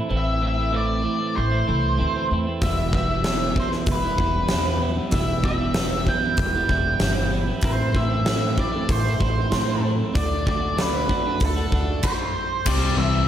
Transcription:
Already playing: E4
0.09 A1 A2 E3 A3 C4 E4
0.17 E5
0.41 E3 A3 C4 E4
0.47 E5
0.57 A3 C4 E4
0.72 A2 E3 A3 C4 E4
0.76 D5
1.03 E3 A3 C4 E4
1.19 A3 C4 E4
1.36 A1 C5
1.51 A3 C4 E4
1.67 C2 E3 A3 C4 E4
1.98 D2 A2 E3 A3 C4 E4
2.14 A3 C4 E4
2.31 E2 E3 A3 C4 E4
2.47 A3 C4 E4
2.61 E1 E2 B2 E3 G3 B3 E4 E5, kick, open hi-hat
2.93 E3 G3 B3 E4 E5, kick
3.09 E3 G3 B3 E4
3.24 E2 B2 E3 G3 E4, snare, open hi-hat
3.56 E3 G3 E4 C5, kick
3.71 E3 G3 B3 E4, snare
3.86 E1, kick, open hi-hat
3.92 B4
4.02 E3 G3 B3 E4
4.17 E1 E3 G3 B3 E4, kick
4.48 E2 B2 E3 G3 B3 E4, snare, open hi-hat
4.65 E3 G3 B3 E4
4.82 E3 G3 B3 E4
4.97 E3 G3 B3 E4
5.11 E1 E2 B2 E3 G3 B3 E5, kick, open hi-hat
5.15 E4
5.44 E3 G3 B3 E4 E5, kick
5.60 E3 G3 B3 E4
5.74 E2 B2 E3 G3 B3 E4, snare, open hi-hat
6.07 E3 G3 B3 E4 G5, kick
6.23 E3 G3 B3 E4
6.37 E1 G5, kick, open hi-hat
6.55 E3 G3 B3 E4
6.69 E1 E3 G3 B3 E4, kick
7.00 G1 E2 B2 E3 G3 B3 E4, snare, open hi-hat
7.17 E3 G3 B3 E4
7.31 E3 G3 B3 E4
7.47 E3 G3 B3 E4
7.61 A1 A2 E3 A3 C4 E4 C5, kick, open hi-hat
7.94 E3 A3 C4 E4 E5, kick
8.10 A3 C4 E4
8.26 A2 E3 A3 C4 E4, snare, open hi-hat
8.56 E3 A3 C4 E4 D5, kick
8.72 A3 C4 E4
8.89 A1 C5, kick, open hi-hat
9.04 A3 C4 E4
9.20 A1 E3 A3 C4 E4, kick
9.51 A2 E3 A3 C4 E4, snare, open hi-hat
9.67 A3 C4 E4
9.83 E3 A3 C4 E4
9.99 A3 C4 E4
10.13 D2 D3 A3 D4 F#4 D5, kick, open hi-hat
10.45 D3 A3 D4 F#4 D5, kick
10.60 A3 D4 F#4
10.77 D3 A3 D4 F#4, snare, open hi-hat
10.81 B4
11.08 D3 A3 D4 F#4, kick
11.26 A3 D4 F#4
11.40 D2, kick, open hi-hat
11.45 A4
11.56 A3 D4 F#4
11.72 D2 D3 A3 D4 F#4, kick
12.03 C5, kick, crash
12.66 C2 C3 G3 C4 D5, kick, crash
12.97 C3 E3 G3 E5

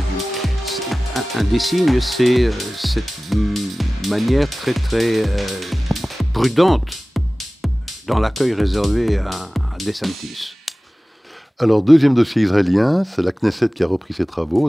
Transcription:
Already playing: G4 D#5 D6
0.19 open hi-hat, ride, tambourine
0.34 snare, closed hi-hat, tambourine
0.44 F5 A#5, kick, closed hi-hat, ride
0.58 ride
0.68 snare, open hi-hat, ride, tambourine
0.82 snare, closed hi-hat, tambourine
0.92 kick, snare, clap, closed hi-hat, open hi-hat
1.06 open hi-hat
1.16 open hi-hat, ride, tambourine
1.30 snare, closed hi-hat, tambourine
1.40 kick, closed hi-hat, ride
1.64 open hi-hat, ride, tambourine
1.78 closed hi-hat, tambourine
1.88 kick, snare, clap, closed hi-hat, ride
2.02 ride
2.12 open hi-hat, ride, tambourine
2.26 snare, closed hi-hat, tambourine
2.36 kick, ride, tambourine
2.50 snare
2.60 open hi-hat, ride, tambourine
2.74 tambourine
2.84 kick, snare, ride, tambourine
2.98 ride
3.08 open hi-hat, ride, tambourine
3.23 tambourine
3.32 kick, ride
3.56 open hi-hat, ride, tambourine
3.70 tambourine
3.80 kick, snare, ride
4.04 open hi-hat, ride, tambourine
4.18 snare, tambourine
4.28 kick, ride, tambourine
4.42 ride
4.52 snare, open hi-hat, ride, tambourine
4.66 snare, tambourine
4.76 kick, snare, open hi-hat
4.90 open hi-hat
5.00 snare, open hi-hat, ride, tambourine
5.14 ride, tambourine
5.24 kick, ride, tambourine
5.38 snare, ride
5.48 open hi-hat, ride, tambourine
5.62 ride, tambourine
5.72 kick, snare, ride, tambourine
5.86 ride
5.95 open hi-hat, ride, tambourine
6.10 snare, tambourine
6.20 kick
6.44 open hi-hat
6.68 kick
6.92 open hi-hat
7.16 kick
7.40 open hi-hat
7.64 kick
7.88 open hi-hat
8.12 kick
8.36 open hi-hat
8.60 kick
8.74 open hi-hat
8.84 kick, open hi-hat
9.08 kick
9.32 open hi-hat
9.56 kick
9.80 open hi-hat
10.04 snare, crash

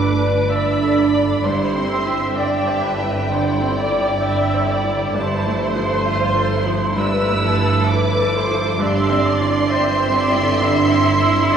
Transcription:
Already playing: G1 G2 D3 G3 A3 D4 A4 B4 D5 D6
0.03 D3 B4
0.19 D4
0.27 D4
0.49 D4 D5 E5 B5
0.75 D4
0.83 A4
0.97 A3 D5
1.15 D4
1.22 D3
1.44 G1 G2 E4 C5 C6
1.68 D3
1.76 C4
1.91 C4 E5
2.06 E4
2.14 G4
2.36 D4 D5 E5 G5
2.67 C5
2.84 C4 B4
2.98 E4
3.07 D3
3.30 G2 D3 E4 C5 D5
3.54 C4
3.60 C4
3.78 D3 D5
3.92 E4
4.23 E4 D5 E5
4.54 C5
4.69 C4 D5
4.84 E4
4.93 D3
5.14 G1 G2 C5 A5
5.39 F3
5.46 A3
5.61 A3 C6
5.76 F3
5.85 A4
6.06 F4 E5
6.30 E4
6.36 A4
6.52 A3 E4
6.66 F3
6.75 F3
6.96 G2 B4 E6
7.20 A3
7.28 A3
7.43 F3 A4
7.58 F3
7.87 A4 B4 E5 D6
8.18 A4
8.34 A3 C5
8.48 F3
8.57 F3
8.79 G1 G2 D4 D5 E5 C6
9.02 D3
9.10 C4
9.25 C4 D5
9.40 E4
9.47 E4
9.70 C4 C5 D5 E5
9.93 E4
10.00 C5
10.16 C4 D5
10.31 E4
10.39 D3
10.61 G2 D3 E4 E5
10.84 C4
10.92 C4
11.07 D3
11.22 E4
11.30 E4
11.52 D5

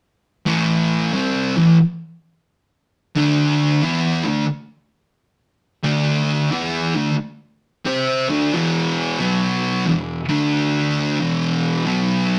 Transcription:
0.46 A2 E3 A3
1.13 C3 G3 C4
1.56 A2 E3
3.15 D3 A3 D4
3.83 E3 B3 E4
4.25 D3 A3
5.84 D3 A3 D4
6.51 E3 B3 E4
6.95 D3 A3
7.85 C4 G4 C5
8.29 D3 A3 D4
8.53 E2 B2 E3
9.19 B2 F#3 B3
9.86 E2 B2
10.29 D3 A3 D4
11.20 E2 B2 E3
11.86 B2 F#3 B3

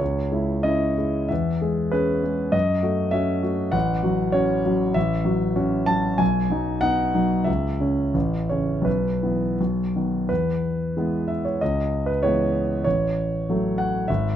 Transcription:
Already playing: C#5
0.00 C#2
0.31 G#3 E4
0.63 C#4 E4 D#5
0.98 G#3 E4
1.28 E2 E5
1.62 G#3 G#4
1.92 C#4 G#4 B4
2.24 G#3 G#4
2.52 F#2 D#5
2.82 A3 F#4
3.11 C#4 F#4 E5
3.43 A3 F#4
3.72 A1 F#5
4.03 F#3 F#4
4.32 C#4 F#4 C#5
4.66 F#3 F#4
4.94 A1 E5
5.25 F#3 F#4
5.56 C#4 F#4
5.86 F#3 F#4 A5
6.18 B1 G#5
6.50 F#3 D#4
6.81 B3 D#4 F#5
7.14 F#3 D#4
7.44 C#2 E5
7.80 C#3 C#4
8.14 A1
8.49 C#3 C#4 C#5
8.82 B1 B4
9.23 E3 B3
9.61 B1
9.96 D#3 B3
10.29 E2 B4
10.97 E3 G#3 B3
11.28 E5
11.45 C#5
11.61 C#2 D#5
12.06 B4
12.23 E3 G#3 B3 C#5
12.84 A1 C#5
13.50 F#3 A3
13.78 F#5
14.08 G#1 E5

